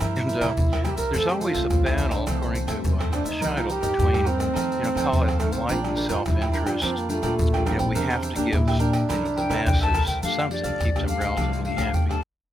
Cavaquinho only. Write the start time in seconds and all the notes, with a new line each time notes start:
0.00 E4 A#4 C5 E5
0.27 E4 A#4 C5 E5
0.40 E4 A#4 C5 E5
0.72 A#4 C5 E5
0.83 E4 A#4 C5 E5
0.96 A#4 C5 E5
1.13 F4 A4 C5 E5
1.40 F4 A4 C5 E5
1.53 F4 A4 C5 E5
1.85 A4 C5 E5
1.98 F4 A4 C5 E5
2.11 A4 C5 E5
2.27 F4 A4 C5 E5
2.53 F4 A4 C5 E5
2.67 F4 A4 C5 E5
2.98 A4 C5 E5
3.12 F4 A4 C5 E5
3.24 A4 C5 E5
3.41 D#4 A#4 C5 D#5
3.67 D#4 A#4 C5 D#5
3.80 D#4 A#4 C5 D#5
4.11 A#4 C5 D#5
4.24 D#4 A#4 C5 D#5
4.38 A#4 C5 D#5
4.54 D#4 A4 C5 F5
4.81 D#4 A4 C5 F5
4.95 D#4 A4 C5 F5
5.26 A4 C5 F5
5.38 D#4 A4 C5 F5
5.51 A4 C5 F5
5.68 D4 A#4 D5 G5
5.95 D4 A#4 D5 G5
6.08 D4 A#4 D5 G5
6.40 A#4 D5 G5
6.52 D4 A#4 D5 G5
6.65 A#4 D5 G5
6.81 D4 A#4 D5 G5
7.09 D4 A#4 D5 G5
7.22 D4 A#4 D5 G5
7.53 A#4 D5 G5
7.65 D4 A#4 D5 G5
7.79 A#4 D5 G5
7.94 D4 A#4 E5 G5
8.22 D4 A#4 E5 G5
8.36 D4 A#4 E5 G5
8.67 A#4 E5 G5
8.79 D4 A#4 E5 G5
8.92 A#4 E5 G5
9.09 E4 A#4 C5 E5
9.36 E4 A#4 C5 E5
9.49 E4 A#4 C5 E5
9.81 A#4 C5 E5
9.93 E4 A#4 C5 E5
10.06 A#4 C5 E5
10.22 D4 A4 D5 F5
10.38 A4 D5 F5
10.51 muted cavaquinho stroke
10.64 A4 D5 F5
10.81 muted cavaquinho stroke
10.95 A4 D5 F5
11.07 D4 A4 D5 F5
11.20 A4 D5 F5
11.36 D4 A4 D5 F5
11.51 A4 D5 F5
11.77 A4 D5 F5
12.09 A4 D5 F5